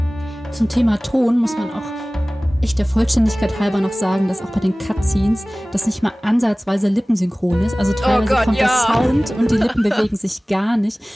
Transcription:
0.00 0.88 D2 loud
0.00 0.81 D4 medium
0.17 darbuka ka soft
0.45 darbuka tek medium
0.73 darbuka tek medium
1.01 darbuka tek medium
1.44 1.64 D#4 loud
1.57 darbuka tek medium
1.64 1.72 D#4 medium
1.70 2.30 D4 loud
1.85 darbuka tek medium
2.00 darbuka ka medium
2.14 2.39 D2 loud
2.14 darbuka tek medium
2.28 darbuka ka loud
2.42 3.43 C2 medium
2.42 darbuka dum loud
2.99 darbuka tek medium
3.26 3.55 A3 medium
3.26 3.57 A4 medium
3.26 darbuka tek medium
3.55 3.84 G3 medium
3.55 3.84 G4 loud
3.55 darbuka tek medium
3.83 4.11 A3 medium
3.83 4.14 A4 medium
4.11 4.88 G3 medium
4.11 4.41 G4 medium
4.11 darbuka tek medium
4.40 4.68 F4 medium
4.69 5.00 E4 medium
4.89 4.96 A3 soft
4.96 5.22 C2 medium
4.96 5.42 G3 medium
4.96 5.47 G4 medium
4.96 darbuka dum medium
5.46 5.57 A4 medium
5.54 5.67 G4 medium
5.54 darbuka tek medium
5.65 5.74 F4 medium
5.73 5.82 G4 medium
5.82 darbuka tek medium
6.10 darbuka tek medium
6.68 darbuka tek medium
7.50 8.53 C2 medium
7.50 8.09 B3 medium
7.50 8.11 B4 loud
7.50 darbuka dum medium
8.09 8.46 A3 medium
8.09 8.18 A4 medium
8.09 darbuka tek medium
8.17 8.26 G4 medium
8.24 8.50 A4 medium
8.38 darbuka tek medium
8.46 8.65 G3 medium
8.46 8.70 G4 medium
8.65 9.20 A3 medium
8.65 9.07 A4 medium
8.65 darbuka tek medium
9.06 9.24 B4 medium
9.22 9.34 A3 medium
9.22 9.32 A4 medium
9.22 darbuka tek medium
9.30 9.39 G4 medium
9.35 9.61 A3 medium
9.35 9.61 A4 medium

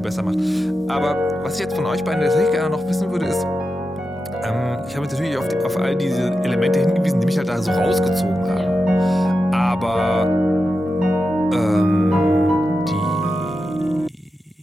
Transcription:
0.00 0.97 D#1 medium
0.00 0.98 D#2 medium
0.00 1.70 F#3 soft
0.00 0.53 A#3 soft
0.00 0.95 A#4 medium
0.00 0.98 D#5 medium
0.14 0.98 D#4 medium
0.54 1.52 A#3 soft
0.93 3.21 F#1 medium
0.93 3.22 F#2 medium
0.93 2.13 A#4 medium
0.93 2.12 C#5 medium
0.93 2.11 F#5 loud
1.12 2.30 C#4 medium
1.32 3.24 F#4 medium
1.53 1.92 A#3 medium
1.71 2.11 F#3 medium
1.71 2.37 G#5 loud
1.94 3.04 A#3 medium
2.12 2.86 F#3 medium
2.12 3.27 A#4 medium
2.12 3.23 C#5 medium
2.12 3.26 F#5 loud
2.32 2.68 C#4 medium
2.49 2.80 B3 medium
2.69 3.40 C#4 medium
2.87 3.26 F#3 medium
3.05 3.26 A#3 medium
3.22 5.43 F#1 medium
3.22 5.44 F#2 medium
3.22 4.32 C#5 medium
3.22 4.31 F5 medium
3.22 3.84 A#5 loud
3.41 4.50 C#4 medium
3.59 5.44 G#4 medium
3.59 5.44 G#5 medium
3.78 4.15 B3 soft
3.97 4.31 G#3 soft
3.97 4.58 F#5 medium
4.16 4.68 B3 medium
4.31 5.02 G#3 medium
4.31 5.44 B4 medium
4.31 5.02 C#5 medium
4.31 5.44 F5 medium
4.51 4.85 C#4 medium
4.70 4.99 B3 medium
4.86 5.93 C#4 medium
5.03 5.43 G#3 medium
5.03 5.38 C#5 medium
5.21 5.43 B3 medium
5.39 7.72 A#1 medium
5.39 7.72 A#2 medium
5.39 6.49 F#4 medium
5.39 6.48 A#4 medium
5.39 6.47 C#5 loud
5.58 6.10 A#3 soft
5.75 6.65 F#3 medium
5.94 6.28 C#4 medium
6.11 6.47 A#3 medium
6.11 6.76 D#5 medium
6.29 7.46 C#4 medium
6.48 7.07 A#3 medium
6.48 8.06 F#4 medium
6.48 7.67 A#4 medium
6.48 7.68 C#5 loud
6.66 7.25 F#3 medium
6.86 7.22 F3 medium
7.08 8.28 A#3 medium
7.27 8.47 F#3 medium
7.47 7.85 C#4 medium
7.66 9.93 F#1 medium
7.66 9.95 F#2 medium
7.66 9.94 A#4 medium
7.66 8.87 C#5 medium
7.66 8.86 F#5 loud
7.86 9.03 C#4 medium
8.07 10.30 F#4 medium
8.07 8.74 F5 loud
8.29 8.66 A#3 medium
8.48 8.85 F#3 medium
8.48 9.13 D#5 loud
8.67 9.78 A#3 medium
8.86 9.58 F#3 medium
8.86 10.01 C#5 medium
8.86 9.95 F#5 medium
8.86 9.58 A#5 loud
9.04 9.42 C#4 medium
9.24 9.55 B3 medium
9.24 9.87 G#5 loud
9.43 10.00 C#4 medium
9.59 10.65 F#3 medium
9.59 11.00 A#5 loud
9.79 10.48 A#3 medium
9.95 12.13 F#1 medium
9.95 12.14 F#2 medium
9.95 12.14 A#4 medium
9.95 11.01 D#5 medium
9.95 11.01 F#5 loud
10.13 11.20 D#4 medium
10.31 12.13 F#4 medium
10.49 10.84 A#3 medium
10.66 11.00 F#3 medium
10.85 11.91 A#3 medium
11.00 11.73 F#3 medium
11.00 12.14 D#5 medium
11.00 12.13 F#5 medium
11.00 12.13 A#5 loud
11.21 11.55 D#4 medium
11.38 11.69 C#4 medium
11.56 12.14 D#4 medium
11.74 12.14 F#3 medium
11.74 12.14 D#6 loud
11.93 12.14 A#3 medium
12.10 14.08 G#1 medium
12.10 14.08 G#2 medium
12.10 14.08 F5 medium
12.10 14.08 G#5 medium
12.10 12.48 B5 loud
12.30 13.40 F4 medium
12.48 13.02 B3 medium
12.48 14.08 B5 loud
12.68 13.21 F3 medium
12.86 14.08 G#3 medium
12.86 13.47 C#6 loud
13.03 14.08 B3 medium
13.22 13.97 F3 medium
13.22 14.08 D#6 loud
13.41 13.78 F4 medium
13.59 13.90 D#4 medium
13.79 14.08 F4 medium
13.99 14.08 F3 medium

